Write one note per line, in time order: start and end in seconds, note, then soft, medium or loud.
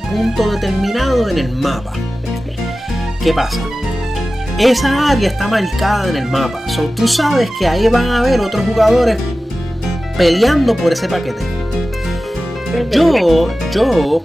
0.04 0.80 F1 loud
0.04 0.24 F3 medium
0.04 0.25 C4 medium
0.04 0.25 F4 medium
0.04 0.25 G#4 medium
0.04 0.25 C5 medium
0.04 0.14 G#5 medium
0.15 0.25 G5 medium
0.25 0.35 G#5 medium
0.36 0.47 F3 medium
0.36 0.47 C4 loud
0.36 0.47 F4 loud
0.36 0.47 G#4 loud
0.36 0.47 C5 loud
0.36 0.54 A#5 medium
0.55 0.67 G#5 medium
0.66 0.78 F3 medium
0.66 0.78 C4 medium
0.66 0.79 F4 loud
0.66 0.79 G#4 medium
0.66 0.79 C5 medium
0.66 0.85 G5 medium
0.86 0.98 F5 loud
0.99 1.24 C2 medium
0.99 1.19 F3 medium
0.99 1.19 C4 medium
0.99 1.19 F4 medium
0.99 1.20 G#4 medium
0.99 1.20 C5 medium
0.99 1.28 D#5 medium
1.30 1.57 G1 medium
1.30 1.41 F3 medium
1.30 1.42 C4 medium
1.30 1.42 F4 medium
1.30 1.42 G#4 medium
1.30 1.42 C5 medium
1.62 1.90 G#1 medium
1.62 1.73 F3 medium
1.62 1.73 C4 loud
1.62 1.74 F4 medium
1.62 1.74 G#4 medium
1.62 1.74 C5 medium
1.94 2.70 A#1 medium
1.94 2.14 F3 medium
1.94 2.14 A#3 medium
1.94 2.14 C#4 medium
1.94 2.14 F4 medium
1.94 2.15 A#4 medium
2.25 2.36 F3 medium
2.25 2.36 A#3 medium
2.25 2.37 C#4 medium
2.25 2.37 F4 loud
2.25 2.37 A#4 medium
2.57 2.68 F3 medium
2.57 2.68 A#3 medium
2.57 2.68 C#4 medium
2.57 2.68 F4 medium
2.57 2.68 A#4 loud
2.57 2.76 F5 medium
2.76 2.88 G5 medium
2.88 3.64 F1 medium
2.88 3.08 F3 medium
2.88 3.08 A#3 medium
2.88 3.09 C#4 medium
2.88 3.09 F4 medium
2.88 3.09 A#4 medium
2.88 3.07 G#5 medium
3.07 3.19 A#5 medium
3.19 3.31 F3 medium
3.19 3.31 A#3 medium
3.19 3.31 C#4 medium
3.19 3.31 F4 loud
3.19 3.31 A#4 loud
3.19 3.39 C6 medium
3.39 3.51 D#6 loud
3.51 3.63 F3 medium
3.51 3.63 A#3 medium
3.51 3.63 C#4 medium
3.51 3.63 F4 medium
3.51 3.63 A#4 medium
3.51 3.70 C#6 medium
3.70 3.83 B5 loud
3.82 4.58 F1 loud
3.82 4.03 F3 medium
3.82 4.03 C4 medium
3.82 4.04 F4 medium
3.82 4.04 G#4 medium
3.82 4.04 C5 medium
3.82 4.02 A#5 medium
4.02 4.14 A5 loud
4.14 4.26 F3 medium
4.14 4.26 C4 loud
4.14 4.26 F4 loud
4.14 4.26 G#4 loud
4.14 4.26 C5 loud
4.14 4.33 G#5 medium
4.32 4.45 G5 medium
4.46 4.57 F3 loud
4.46 4.57 C4 medium
4.46 4.57 F4 loud
4.46 4.57 G#4 loud
4.46 4.58 C5 loud
4.46 4.65 G#5 medium
4.64 4.77 A#5 loud
4.77 5.03 C2 medium
4.77 4.97 F3 medium
4.77 4.98 C4 medium
4.77 4.98 F4 medium
4.77 4.98 G#4 medium
4.77 4.98 C5 medium
4.77 4.96 C6 loud
4.96 5.09 A#5 medium
5.09 5.36 G#1 medium
5.09 5.20 F3 medium
5.09 5.20 C4 medium
5.09 5.20 F4 medium
5.09 5.21 G#4 loud
5.09 5.21 C5 loud
5.09 5.28 A5 medium
5.28 5.40 G5 loud
5.40 5.68 A#1 medium
5.40 5.51 F3 medium
5.40 5.51 C4 medium
5.40 5.52 F4 medium
5.40 5.52 G#4 medium
5.40 5.52 C5 medium
5.40 5.59 G#5 medium
5.60 5.72 A5 loud
5.71 6.48 C2 medium
5.71 5.92 C3 medium
5.71 5.92 G3 medium
5.71 5.92 A#3 medium
5.71 5.92 E4 medium
5.71 5.92 G4 medium
5.71 5.90 A#5 loud
5.92 6.04 G#5 medium
6.03 6.14 C3 medium
6.03 6.14 G3 medium
6.03 6.15 A#3 loud
6.03 6.15 E4 loud
6.03 6.15 G4 loud
6.03 6.23 G5 medium
6.23 6.35 F5 medium
6.35 6.46 C3 medium
6.35 6.46 G3 medium
6.35 6.47 A#3 loud
6.35 6.47 E4 loud
6.35 6.47 G4 medium
6.35 6.54 E5 medium
6.54 6.84 G5 medium
6.66 7.42 A#1 loud
6.66 6.87 F3 medium
6.66 6.87 A#3 medium
6.66 6.87 C#4 medium
6.66 6.88 F4 medium
6.66 6.88 A#4 medium
6.98 7.09 F3 loud
6.98 7.09 A#3 loud
6.98 7.10 C#4 loud
6.98 7.10 F4 medium
6.98 7.10 A#4 loud
6.98 7.17 D#6 loud
7.17 7.29 C6 medium
7.29 7.41 F3 medium
7.29 7.41 A#3 medium
7.29 7.41 C#4 loud
7.29 7.41 F4 loud
7.29 7.41 A#4 medium
7.29 7.49 C#6 loud
7.50 7.62 C6 loud
7.61 8.37 F1 loud
7.61 7.81 F3 medium
7.61 7.82 C4 medium
7.61 7.82 F4 medium
7.61 7.82 G#4 medium
7.61 7.82 C5 medium
7.61 7.80 A#5 medium
7.81 7.93 A5 loud
7.93 8.04 F3 loud
7.93 8.04 C4 medium
7.93 8.04 F4 loud
7.93 8.04 G#4 loud
7.93 8.04 C5 loud
7.93 8.12 G#5 loud
8.12 8.24 G5 medium
8.24 8.35 F3 medium
8.24 8.35 C4 medium
8.24 8.35 F4 medium
8.24 8.36 G#4 medium
8.24 8.36 C5 loud
8.24 8.43 G#5 loud
8.43 8.55 F5 medium
8.55 9.31 C2 loud
8.55 8.76 C3 medium
8.55 8.76 G3 medium
8.55 8.76 A#3 medium
8.55 8.76 E4 medium
8.55 8.76 G4 medium
8.55 9.15 E5 medium
8.87 8.98 C3 medium
8.87 8.98 G3 loud
8.87 8.98 A#3 loud
8.87 8.99 E4 medium
8.87 8.99 G4 loud
9.19 9.30 C3 medium
9.19 9.30 G3 medium
9.19 9.30 A#3 medium
9.19 9.30 E4 loud
9.19 9.30 G4 loud
9.50 10.27 F1 loud
9.50 9.70 F3 medium
9.50 9.71 C4 medium
9.50 9.71 F4 medium
9.50 9.71 G#4 medium
9.50 9.71 C5 medium
9.82 9.93 F3 medium
9.82 9.93 C4 medium
9.82 9.93 F4 medium
9.82 9.94 G#4 loud
9.82 9.94 C5 loud
9.82 11.16 G5 medium
10.03 10.22 E5 medium
10.14 10.25 F3 medium
10.14 10.25 C4 medium
10.14 10.25 F4 medium
10.14 10.25 G#4 medium
10.14 10.25 C5 medium
10.14 10.39 F5 loud
10.33 10.53 E5 medium
10.46 11.21 C2 medium
10.46 10.65 F3 medium
10.46 10.66 C4 medium
10.46 10.66 F4 medium
10.46 10.66 G#4 medium
10.46 10.66 C5 medium
10.46 12.26 D#5 medium
10.66 10.85 C#5 medium
10.77 10.88 F3 medium
10.77 10.88 C4 medium
10.77 10.88 F4 loud
10.77 10.88 G#4 loud
10.77 10.88 C5 loud
10.77 11.41 C5 medium
10.98 11.29 A#4 medium
11.08 11.19 F3 medium
11.08 11.19 C4 medium
11.08 11.20 F4 medium
11.08 11.20 G#4 loud
11.08 11.73 G#4 medium
11.08 11.20 C5 medium
11.29 12.05 A#4 medium
11.40 12.16 F1 loud
11.40 11.60 F3 medium
11.40 11.60 C4 medium
11.40 11.61 F4 medium
11.40 11.61 G#4 medium
11.40 11.92 C5 medium
11.40 11.61 C5 medium
11.59 14.05 F4 medium
11.71 11.82 F3 medium
11.71 11.82 C4 medium
11.71 11.82 F4 medium
11.71 11.83 G#4 loud
11.71 12.23 G#4 medium
11.71 11.83 C5 loud
11.93 12.55 C5 loud
12.03 12.14 F3 medium
12.03 12.14 C4 medium
12.03 12.14 F4 loud
12.03 12.14 G#4 medium
12.03 14.05 A#4 medium
12.03 12.15 C5 medium
12.23 12.42 G#4 medium
12.34 13.10 C2 medium
12.34 12.54 F3 medium
12.34 12.55 C4 medium
12.34 12.55 F4 medium
12.34 14.05 G4 medium
12.34 12.55 G#4 medium
12.34 12.55 C5 medium
12.55 13.55 C5 medium
12.65 12.77 F3 medium
12.65 12.77 C4 loud
12.65 12.77 F4 medium
12.65 12.77 G#4 loud
12.65 12.77 C5 loud
12.97 13.08 F3 medium
12.97 13.08 C4 medium
12.97 13.08 F4 medium
12.97 13.09 G#4 medium
12.97 13.09 C5 medium
13.28 14.04 A#1 medium
13.28 13.48 F3 medium
13.28 13.49 A#3 medium
13.28 13.49 C#4 medium
13.28 13.49 F4 medium
13.28 13.49 A#4 medium
13.49 13.85 C#5 medium
13.59 13.71 F3 medium
13.59 13.71 A#3 medium
13.59 13.71 C#4 medium
13.59 13.71 F4 medium
13.59 13.71 A#4 loud
13.59 13.85 D#5 medium
13.79 13.98 D5 medium
13.91 14.02 F3 medium
13.91 14.03 A#3 medium
13.91 14.03 C#4 medium
13.91 14.03 F4 medium
13.91 14.03 A#4 medium
13.91 14.05 C#5 medium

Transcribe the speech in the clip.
punto determinado en el mapa. ¿Qué pasa? Esa área está marcada en el mapa. So, tú sabes que ahí van a haber otros jugadores peleando por ese paquete. Yo, yo,